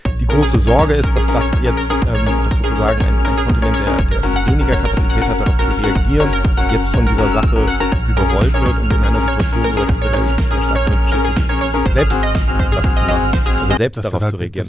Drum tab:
HH |--o---o---o---o-|-oo---o---o---o-|--o---o---o---o-|-oo---o---o---o-|
SD |----------------|----------------|----------------|----------------|
BD |o---o-o-o---o---|o---o---o---o---|o---o-o-o---o---|o---o---o---o---|

HH |--o---o---o---o-|-oo---o---o---o-|--o---o---o---o-|
SD |----o-------o---|---oo-------o---|----o-------o---|
BD |o---o-o-o---o---|o---o---o---o---|o---o-o-o---o---|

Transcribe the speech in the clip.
die große Sorge ist, dass das jetzt, ähm, dass sozusagen ein, ein Kontinent, der, der weniger Kapazität hat, darauf zu reagieren, jetzt von dieser Sache überrollt wird und in einer Situation, wo der Rest der Welt sehr stark damit beschäftigt ist, selbst Mhm. das zu machen, also selbst dass darauf das halt, zu reagieren.